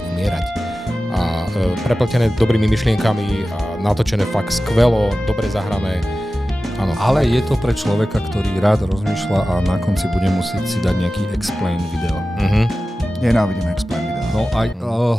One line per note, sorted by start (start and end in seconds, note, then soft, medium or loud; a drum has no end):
0.00 0.22 F2 medium
0.00 0.43 F3 medium
0.00 0.43 A#3 medium
0.00 0.44 D#4 medium
0.00 0.43 G#4 medium
0.00 0.26 D#5 medium
0.25 0.40 F2 medium
0.25 0.91 F5 medium
0.25 0.83 F5 medium
0.25 kick medium
0.25 closed hi-hat soft
0.25 low conga medium
0.42 kick medium
0.55 0.70 F2 medium
0.55 1.03 F3 medium
0.55 1.03 A#3 medium
0.55 1.04 D#4 medium
0.55 1.04 G#4 medium
0.55 snare medium
0.55 closed hi-hat medium
0.73 muted fingered electric bass stroke soft
0.73 snare soft
0.86 1.27 A#2 medium
0.86 1.18 C5 medium
0.86 closed hi-hat medium
0.86 high conga medium
0.86 low conga medium
0.91 1.18 C5 medium
1.15 1.64 F3 medium
1.15 1.64 A#3 medium
1.15 1.64 D#4 soft
1.15 1.64 G#4 medium
1.15 1.66 C5 medium
1.15 kick medium
1.15 closed hi-hat medium
1.19 1.62 C5 medium
1.33 muted fingered electric bass stroke soft
1.47 1.78 G#2 medium
1.47 snare soft
1.47 closed hi-hat medium
1.63 2.40 G#4 medium
1.63 kick medium
1.63 high conga medium
1.76 1.94 D#2 medium
1.76 2.25 F3 medium
1.76 2.25 A#3 medium
1.76 2.25 D#4 medium
1.76 2.26 G#4 medium
1.76 snare medium
1.76 closed hi-hat medium
1.94 2.06 F2 medium
2.07 muted fingered electric bass stroke soft
2.07 open hi-hat medium
2.07 low conga medium
2.24 2.36 D#2 medium
2.36 2.65 F2 medium
2.36 2.85 F3 medium
2.36 2.85 A#3 medium
2.36 2.85 D#4 medium
2.36 2.85 G#4 medium
2.36 2.85 C5 medium
2.36 kick medium
2.36 closed hi-hat medium
2.36 low conga soft
2.40 2.86 C5 medium
2.68 2.83 C2 medium
2.68 kick medium
2.68 closed hi-hat medium
2.68 low conga soft
2.84 3.33 G4 medium
2.84 3.28 G4 medium
2.84 muted fingered electric bass stroke soft
2.84 kick medium
2.84 snare soft
2.98 3.13 F3 medium
2.98 3.46 F3 medium
2.98 3.47 G#3 medium
2.98 3.46 A#3 medium
2.98 3.47 D#4 medium
2.98 snare loud
2.98 closed hi-hat medium
3.15 snare soft
3.29 3.56 F2 medium
3.29 3.48 A#4 medium
3.29 3.46 A#4 medium
3.29 kick medium
3.29 closed hi-hat soft
3.29 high conga medium
3.29 low conga medium
3.46 3.94 G#4 medium
3.46 snare soft
3.59 4.07 F3 medium
3.59 4.07 A#3 medium
3.59 4.08 D#4 medium
3.59 4.08 F4 medium
3.59 kick medium
3.59 closed hi-hat medium
3.76 muted fingered electric bass stroke soft
3.90 4.04 D#2 medium
3.90 closed hi-hat medium
4.06 kick medium
4.06 high conga medium
4.19 4.68 F3 medium
4.19 4.52 F3 medium
4.19 4.68 A#3 medium
4.19 4.68 D#4 medium
4.19 4.68 G#4 medium
4.19 4.64 C5 medium
4.19 snare medium
4.19 closed hi-hat medium
4.50 4.77 B1 medium
4.50 open hi-hat medium
4.50 low conga medium
4.67 5.08 A#4 medium
4.67 5.09 A#4 medium
4.67 snare soft
4.81 5.07 A#1 medium
4.81 5.29 F3 medium
4.81 5.29 A#3 medium
4.81 5.29 D#4 medium
4.81 5.29 G#4 medium
4.81 kick medium
4.81 closed hi-hat medium
4.81 low conga medium
5.10 5.26 A#1 medium
5.10 5.64 C5 medium
5.10 5.66 C5 medium
5.10 kick medium
5.10 closed hi-hat medium
5.10 low conga medium
5.28 kick medium
5.41 5.56 A#1 medium
5.41 5.89 F3 medium
5.41 5.90 A#3 medium
5.41 5.90 D#4 medium
5.41 5.90 A#4 medium
5.41 snare medium
5.41 closed hi-hat medium
5.59 snare soft
5.64 5.72 A#4 soft
5.64 5.74 A#4 medium
5.71 6.13 D#2 medium
5.71 6.02 G#4 medium
5.71 6.03 G#4 medium
5.71 closed hi-hat medium
5.71 high conga medium
5.71 low conga medium
6.01 6.50 F3 medium
6.01 6.50 A#3 medium
6.01 6.50 D#4 medium
6.01 6.46 G#4 medium
6.01 6.51 G#4 medium
6.01 6.50 G5 medium
6.01 kick medium
6.01 closed hi-hat medium
6.20 muted fingered electric bass stroke soft
6.33 6.63 C#2 medium
6.33 closed hi-hat medium
6.48 7.24 F4 medium
6.48 kick medium
6.48 high conga medium
6.63 6.80 G#1 medium
6.63 7.11 F3 medium
6.63 7.11 A#3 medium
6.63 7.11 D#4 medium
6.63 7.11 F4 medium
6.63 snare loud
6.63 closed hi-hat medium
6.80 6.92 A#1 medium
6.92 open hi-hat medium
6.92 low conga medium
7.10 7.22 G#1 medium
7.10 snare soft
7.22 7.50 D#2 medium
7.22 7.71 F3 medium
7.22 7.71 A#3 medium
7.22 7.71 D#4 medium
7.22 7.71 G#4 medium
7.22 7.72 G#4 medium
7.22 7.70 G#4 medium
7.22 kick loud
7.22 closed hi-hat medium
7.53 7.69 A#1 medium
7.53 kick medium
7.53 closed hi-hat medium
7.53 low conga medium
7.70 8.16 D#4 medium
7.70 8.17 D#4 medium
7.70 muted fingered electric bass stroke soft
7.70 kick medium
7.70 snare soft
7.84 8.00 D#3 medium
7.84 8.32 F3 medium
7.84 8.32 A#3 medium
7.84 8.32 D#4 medium
7.84 8.33 G#4 medium
7.84 snare medium
7.84 closed hi-hat medium
8.14 8.41 D#2 medium
8.14 8.33 G4 medium
8.14 kick medium
8.14 closed hi-hat medium
8.14 high conga medium
8.14 low conga medium
8.31 8.79 F4 medium
8.31 8.80 F4 medium
8.44 8.93 F3 medium
8.44 8.93 A#3 medium
8.44 8.93 D#4 medium
8.44 8.93 G#4 medium
8.44 kick medium
8.44 closed hi-hat medium
8.61 muted fingered electric bass stroke soft
8.75 8.90 C#2 medium
8.75 closed hi-hat medium
8.91 kick medium
8.91 high conga medium
9.05 9.38 D#3 medium
9.05 9.53 F3 medium
9.05 9.53 A#3 medium
9.05 9.54 D#4 medium
9.05 9.54 G4 medium
9.05 9.55 F5 medium
9.05 9.53 F5 medium
9.05 snare soft
9.22 high conga medium
9.36 9.63 A#1 medium
9.36 mid tom medium
9.36 low conga medium
9.52 9.98 D#5 medium
9.52 9.99 D#5 medium
9.52 floor tom medium
9.64 9.93 F2 medium
9.64 10.13 F3 medium
9.64 10.14 A#3 medium
9.64 10.14 D#4 medium
9.64 10.14 G#4 medium
9.64 kick medium
9.64 closed hi-hat medium
9.64 low conga medium
9.96 10.11 F2 medium
9.96 10.60 F5 medium
9.96 10.59 F5 medium
9.96 kick medium
9.96 closed hi-hat medium
9.96 low conga medium
10.13 kick medium
10.26 10.42 F2 medium
10.26 10.74 F3 medium
10.26 10.75 A#3 medium
10.26 10.75 D#4 medium
10.26 10.75 G#4 medium
10.26 snare medium
10.26 closed hi-hat medium
10.43 muted fingered electric bass stroke soft
10.57 10.98 A#2 medium
10.57 10.87 C5 medium
10.57 10.88 C5 medium
10.57 closed hi-hat medium
10.57 high conga medium
10.57 low conga medium
10.74 snare soft
10.86 11.35 F3 medium
10.86 11.35 A#3 medium
10.86 11.35 D#4 medium
10.86 11.35 A#4 medium
10.86 11.31 C5 medium
10.86 11.32 C5 medium
10.86 kick medium
10.86 closed hi-hat medium
11.04 muted fingered electric bass stroke soft
11.16 11.47 G#2 medium
11.16 closed hi-hat medium
11.35 kick medium
11.35 high conga medium
11.47 11.64 D#2 medium
11.47 11.96 F3 medium
11.47 11.96 A#3 medium
11.47 11.96 D#4 medium
11.47 11.96 A#4 medium
11.47 11.98 G#5 medium
11.47 11.96 G#5 medium
11.47 snare medium
11.47 closed hi-hat medium
11.64 11.77 F2 medium
11.78 muted fingered electric bass stroke soft
11.78 open hi-hat medium
11.78 low conga medium
11.94 12.07 D#2 medium
11.94 12.40 G5 medium
12.09 12.36 F2 medium
12.09 12.57 F3 medium
12.09 12.57 A#3 medium
12.09 12.57 D#4 medium
12.09 12.58 G4 medium
12.09 kick loud
12.09 closed hi-hat medium
12.09 low conga medium
12.39 12.54 C2 medium
12.39 12.97 G#5 medium
12.39 12.98 G#5 loud
12.39 kick medium
12.39 closed hi-hat medium
12.39 low conga medium
12.56 muted fingered electric bass stroke soft
12.56 kick medium
12.69 13.17 F3 medium
12.69 12.84 F3 medium
12.69 13.18 A#3 medium
12.69 13.18 D#4 medium
12.69 13.18 F4 medium
12.69 snare medium
12.69 closed hi-hat medium
12.87 snare soft
13.00 13.27 F2 medium
13.00 13.30 D#5 medium
13.00 kick medium
13.00 closed hi-hat medium
13.00 high conga medium
13.00 low conga medium
13.29 13.78 F3 medium
13.29 13.78 A#3 medium
13.29 13.79 D#4 medium
13.29 13.79 A#4 medium
13.29 13.74 D#5 medium
13.29 13.75 D#5 medium
13.29 kick medium
13.29 closed hi-hat medium
13.49 muted fingered electric bass stroke soft
13.61 13.76 D#2 medium
13.61 closed hi-hat medium
13.77 muted fingered electric bass stroke soft
13.77 kick medium
13.77 high conga medium
13.89 14.38 F3 medium
13.89 14.23 F3 medium
13.89 14.38 A#3 medium
13.89 14.39 D#4 medium
13.89 14.39 F4 medium
13.89 14.35 F5 medium
13.89 14.40 F5 medium
13.89 snare loud
13.89 closed hi-hat medium
14.22 14.49 C2 medium
14.22 open hi-hat medium
14.22 low conga medium
14.39 14.73 D#5 medium
14.51 14.73 A#1 medium
14.51 14.73 F3 medium
14.51 14.73 A#3 medium
14.51 14.73 D#4 medium
14.51 14.73 G#4 medium
14.51 kick medium
14.51 closed hi-hat medium
14.51 low conga medium